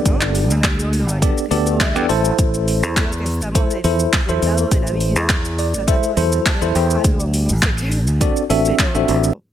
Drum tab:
HH |x-o-x-o-x-o-x-o-|x-o-x-o-x-o-x-o-|x-o-x-o-x-o-x-o-|x-o-x-o-x-o-x-o-|
SH |xxxxxxxxxxxxxxxx|xxxxxxxxxxxxxxxx|xxxxxxxxxxxxxxxx|xxxxxxxxxxxxxxxx|
CP |-x--x-------x---|----x-------x---|----x-------x---|----x-------x---|
SD |----o-------o---|----o-------o---|----o-------o---|----o-------o---|
BD |o---o---o---o---|o---o---o---o---|o---o---o---o---|o---o---o---o---|